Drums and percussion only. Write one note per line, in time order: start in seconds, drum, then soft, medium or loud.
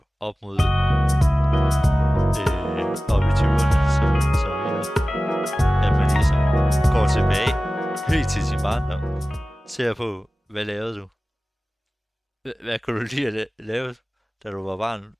0.59 kick loud
0.59 cabasa soft
1.09 cabasa soft
1.21 kick loud
1.21 cabasa soft
1.71 cabasa soft
1.84 kick loud
1.84 cabasa soft
2.34 cabasa soft
2.46 kick medium
2.46 cross-stick medium
2.46 cabasa soft
2.96 cabasa soft
3.09 kick loud
3.09 cabasa soft
3.59 cabasa soft
3.71 kick loud
3.71 cabasa soft
4.21 cabasa soft
4.34 kick loud
4.34 cabasa soft
4.84 cabasa medium
4.96 kick loud
4.96 cross-stick medium
4.96 cabasa soft
5.46 cabasa soft
5.59 kick loud
5.59 cabasa soft
6.09 cabasa medium
6.22 kick loud
6.22 cabasa soft
6.72 cabasa medium
6.84 kick loud
6.84 cabasa soft
7.34 cabasa medium
7.47 kick loud
7.47 cross-stick medium
7.47 cabasa soft
7.97 cabasa soft
8.09 kick loud
8.09 cabasa soft
8.59 cabasa soft
8.71 kick loud
8.71 cabasa soft
9.21 cabasa soft
9.34 kick loud
9.34 cabasa soft
9.84 cabasa soft
9.96 kick loud
9.96 cross-stick medium
9.96 cabasa soft
10.46 cabasa soft